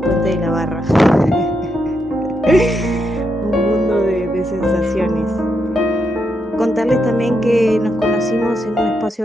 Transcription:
\new Staff \with { instrumentName = "Grand piano" } { \time 12/8 \key f \phrygian \tempo 4. = 53 << { c''4. f''4. ees''4. des''4. | c''4. ees''4. c''4. ees''4 f''8 | } \\ { a,,8 c'8 ees'8 f'8 ees'8 c'8 bes,,8 bes8 des'8 f'8 bes'8 des'8 | c,8 a8 ees'8 f'8 a'8 ees'8 c8 a8 ees'8 f'8 a'8 ees'8 | } >> }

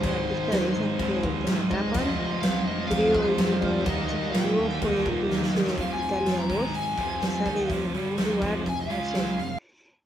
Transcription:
<<
  \new Staff \with { instrumentName = "Lead electric guitar" } { \time 4/4 \key ees \mixolydian \tempo 4 = 125 c''2~ c''8 r4 ees''8~ | ees''4 f''8 ees''8 f''8 c''4. | ees''8 ees''8 g''4 r2 | \key f \minor f''16 aes''4 bes''8. aes''2 |
r2 aes''16 f''4.~ f''16 | }
  \new Staff \with { instrumentName = "Distorted electric guitar" } { \clef bass \time 4/4 \key ees \mixolydian <aes, ees aes c' ees'>1 | <f aes c' f'>1 | <ees g bes ees'>1 | \key f \minor r1 |
r1 | }
  \new Staff \with { instrumentName = "Distorted electric guitar" } { \clef bass \time 4/4 \key ees \mixolydian <aes, ees aes>2 <aes, ees aes>2 | <f, c f>2 <f, c f>2 | <ees bes ees'>2 <ees bes ees'>2 | \key f \minor <f, c f>4. <aes, ees aes>4 <f, c f>4 <ees bes ees'>8 |
<f, c f>8 <g, d g>8 <ees bes ees'>8 <f, c f>8 <f, c>8 <des aes des'>4 <f, c>8 | }
  \new Staff \with { instrumentName = "Overdriven electric guitar" } { \clef bass \time 4/4 \key ees \mixolydian <aes, ees aes>2.~ <aes, ees aes>8 <aes, ees aes>8 | <f, c f>2.~ <f, c f>8 <f, c f>8 | <ees bes ees'>2.~ <ees bes ees'>8 <ees bes ees'>8 | \key f \minor <f, c f>4. <aes, ees aes>4 <f, c f>4 <ees bes ees'>8 |
<f, c f>8 <g, d g>8 <ees bes ees'>8 <f, c f>8 <f, c>8 <des aes des'>4 <f, c>8 | }
  \new Staff \with { instrumentName = "Picked electric bass" } { \clef bass \time 4/4 \key ees \mixolydian aes,,8 aes,,8 ees,8 aes,,8 aes,,8 ees,8 aes,,8 aes,8 | f,,8 f,,8 c,8 f,,8 f,,8 c,8 f,,8 f,8 | ees,8 ees,8 bes,8 ees,8 ees,8 bes,8 ees,8 ees8 | \key f \minor f,,4. aes,,4 f,,4 ees,8 |
f,,8 g,,8 ees,8 f,,8 f,,8 des,4 f,,8 | }
  \new DrumStaff \with { instrumentName = "Drums" } \drummode { \time 4/4 <cymc bd>4 <cymc sn>4 <cymc bd>8 bd8 <cymc sn>8 bd8 | <cymc bd>4 <cymc sn>4 <cymc bd>8 bd8 <cymc sn>8 bd8 | <cymc bd>4 <cymc sn>4 <cymc bd>16 sn16 bd8 sn16 sn16 sn16 sn16 | <hho bd>8 hho8 <hho sn>8 <hho bd>8 hho8 <hho bd>8 <hho sn>8 <hho bd>8 |
<hho bd>8 hho8 <hho sn>8 <hho bd>8 <hho bd>8 hho8 <hho sn>8 hho8 | }
>>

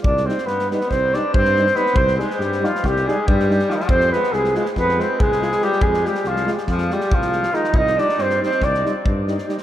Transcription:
<<
  \new Staff \with { instrumentName = "Flugelhorn" } { \time 9/8 \tempo 4. = 94 d''8 c''8 b'8 b'8 c''8 d''8 c''4 b'8 | c''8 aes'8 g'8 f'8 g'8 aes'8 g'4 f'32 ees'32 f'16 | c''8 b'8 aes'8 aes'8 b'8 c''8 aes'4 g'8 | aes'8 g'8 f'8 r8 f'8 g'8 f'4 ees'8 |
ees''8 d''8 c''8 c''8 d''8 r2 | }
  \new Staff \with { instrumentName = "Euphonium" } { \time 9/8 r8 ees'8 r8 ees'8 r8 ees'8 r8 ees'8 ees'8 | r8 ees'8 r8 ees'8 r8 ees'8 r8 ees'8 ees'8 | r8 f'8 r8 f'8 r8 f'8 r8 f'8 f'8 | r8 f'8 r8 f'8 r8 f'8 r8 f'8 f'8 |
r8 ees'8 r8 ees'8 r8 ees'8 r8 ees'8 ees'8 | }
  \new Staff \with { instrumentName = "Alto saxophone" } { \clef bass \time 9/8 d'8 c'8 b8 b8 c'8 d'8 c'4 b8 | c'8 aes8 g8 f8 g8 aes8 g4 f32 ees32 f16 | c'8 b8 aes8 aes8 b8 c'8 aes4 g8 | aes8 g8 f8 r8 f8 g8 f4 ees8 |
ees'8 d'8 c'8 c'8 d'8 r2 | }
  \new Staff \with { instrumentName = "Euphonium" } { \clef bass \time 9/8 r8 g8 r8 g8 r8 g8 r8 g8 g8 | r8 g8 r8 g8 r8 g8 r8 g8 g8 | r8 aes8 r8 aes8 r8 aes8 r8 aes8 aes8 | r8 aes8 r8 aes8 r8 aes8 r8 aes8 aes8 |
r8 g8 r8 g8 r8 g8 r8 g8 g8 | }
  \new Staff \with { instrumentName = "Tuba" } { \clef bass \time 9/8 c,4 g,4 c,4 g,4. | c,4 g,4 c,4 g,4. | f,4 c,4 f,4 c,4. | f,4 c,4 f,4 c,4. |
c,4 g,4 c,4 g,4. | }
  \new DrumStaff \with { instrumentName = "Drums" } \drummode { \time 9/8 bd16 sn16 sn16 sn16 sn16 sn16 sn16 sn16 <bd sn>8 sn8 bd16 sn16 sn16 sn16 sn16 sn16 | bd16 sn16 sn16 sn16 sn16 sn16 sn16 sn16 <bd sn>16 sn16 sn8 bd16 sn16 sn16 sn16 sn16 sn16 | bd16 sn16 sn16 sn16 sn16 sn16 sn16 sn16 <bd sn>16 sn16 sn8 bd16 sn16 sn16 sn16 sn16 sn16 | bd16 sn16 sn16 sn16 sn16 sn16 sn16 sn16 <bd sn>16 sn16 sn16 sn16 bd16 sn16 sn16 sn16 sn16 sn16 |
bd16 sn16 sn16 sn16 sn16 sn16 sn16 sn16 <bd sn>16 sn16 sn8 bd8 sn16 sn16 sn16 sn16 | }
>>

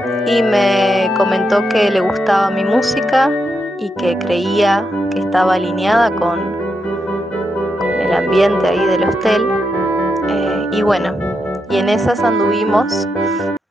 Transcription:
<<
  \new Staff \with { instrumentName = "Flute" } { \time 4/4 \key g \major \tempo 4 = 124 d''8 e''8 d''8 g''8 a''8. g''16 fis''8. e''16 | e''4 d''2 r4 | b''8 b''8 b''8 b''8 b''8 b''8 b''8 b''8 | b''8 b''8 b''8 b''8 b''8 b''8 b''8 b''8 |
b''8 b''8 b''8 b''8 g''8 g''8 g''8 g''8 | d''8 d''8 d''8 d''8 d''8 d''8 d''8 d''8 | d''8 d''8 d''8 d''8 d''8 d''8 d''8 d''8 | }
  \new Staff \with { instrumentName = "Oboe" } { \time 4/4 \key g \major g'4 g'4 g'2 | fis'4 fis'2~ fis'8 r8 | b'8 b'8 b'8 b'8 b'8 b'8 b'8 b'8 | b'8 b'8 b'8 b'8 b'8 b'8 b'8 b'8 |
b'8 b'8 b'8 b'8 c''8 c''8 c''8 c''8 | a'8 a'8 a'8 a'8 a'8 a'8 a'8 a'8 | b'8 b'8 b'8 b'8 b'8 b'8 b'8 b'8 | }
  \new Staff \with { instrumentName = "Clarinet" } { \time 4/4 \key g \major b'2 a'4 c''4 | a'2.~ a'8 r8 | b4 e'4 d'4 e'8 d'8 | e'4. fis'8 g'8 g'8 a'8 g'8 |
b'4 g'8. fis'16 e'8. fis'16 g'8. e'16 | e'4 d'2 r4 | b4 e'4 d'4 e'8 d'8 | }
  \new Staff \with { instrumentName = "French horn" } { \clef bass \time 4/4 \key g \major b4 b4 a2 | a4 a8 b8 a8 d'8 e'8 fis'8 | g8 g8 g8 g8 g8 g8 g8 g8 | g8 g8 g8 g8 g8 g8 g8 g8 |
fis8 fis8 fis8 fis8 g8 g8 g8 g8 | fis8 fis8 fis8 fis8 fis8 fis8 fis8 fis8 | g8 g8 g8 g8 g8 g8 g8 g8 | }
  \new Staff \with { instrumentName = "Bassoon" } { \clef bass \time 4/4 \key g \major b,2 c2 | d2.~ d8 r8 | g,4 g,4 g,4 g,4 | e,4 e,4 e,4 e,4 |
d,4 d,4 c,4 c,4 | d,4 d,4 d,4 d,4 | g,8 g,8 g,8 g,8 g,8 g,8 g,8 g,8 | }
>>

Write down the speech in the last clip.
y me comentó que le gustaba mi música y que creía que estaba alineada con, con el ambiente ahí del hostel. Eh, y bueno, y en esas anduvimos